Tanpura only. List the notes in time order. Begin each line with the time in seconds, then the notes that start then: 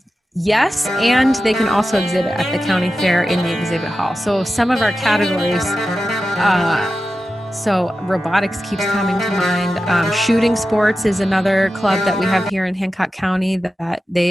0.47 D3
1.08 A3
1.69 A3
2.31 A2
2.93 D3
3.54 A3
4.17 A3
4.79 A2
5.43 D3
6.04 A3
6.66 A3
7.28 A2
7.88 D3
8.50 A3
9.15 A3
9.76 A2
10.37 D3
10.98 A3
11.62 A3
12.23 A2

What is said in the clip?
Yes, and they can also exhibit at the county fair in the exhibit hall. So some of our categories, uh, so robotics keeps coming to mind. Um, shooting sports is another club that we have here in Hancock County that they